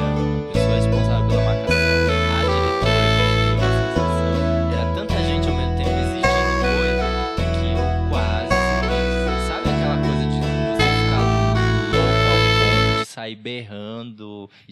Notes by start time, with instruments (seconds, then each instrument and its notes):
Already playing: fingered electric bass D2, twelve-string acoustic guitar G3 B3 D4 A4, tenor saxophone D4
0.16 twelve-string acoustic guitar B3 D4 A4
0.54 fingered electric bass A1, twelve-string acoustic guitar A3 C#4 E4 B4
0.92 twelve-string acoustic guitar C#4 E4 B4
1.30 twelve-string acoustic guitar A3 C#4 E4 B4
1.67 fingered electric bass E2, twelve-string acoustic guitar A3 C#4 E4 B4, tenor saxophone B4
2.06 twelve-string acoustic guitar A3 C#4 E4 B4, tenor saxophone A4
2.43 twelve-string acoustic guitar C#4 E4 B4
2.48 tenor saxophone G4
2.81 fingered electric bass A1, twelve-string acoustic guitar A3 C#4 E4 B4
2.86 tenor saxophone A4
3.19 twelve-string acoustic guitar C#4 E4 B4
3.57 twelve-string acoustic guitar A3 C#4 E4 B4
3.61 tenor saxophone F#4
3.95 fingered electric bass E2, twelve-string acoustic guitar A3 C#4 E4 B4, tenor saxophone E4
4.33 twelve-string acoustic guitar A3 C#4 E4 B4
4.71 twelve-string acoustic guitar C#4 E4 B4
5.09 fingered electric bass E1, twelve-string acoustic guitar E3 F#3 B3 E4 F#4
5.47 twelve-string acoustic guitar B3 E4 F#4
5.83 twelve-string acoustic guitar F#3 B3 E4 F#4
6.23 fingered electric bass B1, twelve-string acoustic guitar E3 F#3 B3 E4 F#4, tenor saxophone C#5
6.60 twelve-string acoustic guitar F#3 B3 E4 F#4, tenor saxophone B4
6.98 twelve-string acoustic guitar B3 E4 F#4, tenor saxophone A4
7.37 fingered electric bass E1, twelve-string acoustic guitar E3 F#3 B3 E4 F#4
7.75 twelve-string acoustic guitar B3 E4 F#4
8.13 twelve-string acoustic guitar F#3 B3 E4 F#4
8.51 fingered electric bass B1, twelve-string acoustic guitar E3 F#3 B3 E4 F#4, tenor saxophone C#5
8.82 tenor saxophone A4
8.88 twelve-string acoustic guitar F#3 B3 E4 F#4, tenor saxophone B4
9.26 twelve-string acoustic guitar B3 E4 F#4, tenor saxophone A4
9.65 fingered electric bass D2, twelve-string acoustic guitar D3 E3 A3 E4 F#4
10.03 twelve-string acoustic guitar A3 E4 F#4
10.41 twelve-string acoustic guitar E3 A3 E4 F#4
10.79 fingered electric bass A1, twelve-string acoustic guitar D3 E3 A3 E4 F#4, tenor saxophone A4
11.17 twelve-string acoustic guitar E3 A3 E4, tenor saxophone G4
11.55 twelve-string acoustic guitar A3 E4 F#4, tenor saxophone F#4
11.93 fingered electric bass A1, twelve-string acoustic guitar A3 C#4 E4 B4, tenor saxophone A4
12.31 twelve-string acoustic guitar C#4 E4 B4
12.71 twelve-string acoustic guitar A3 C#4 E4 B4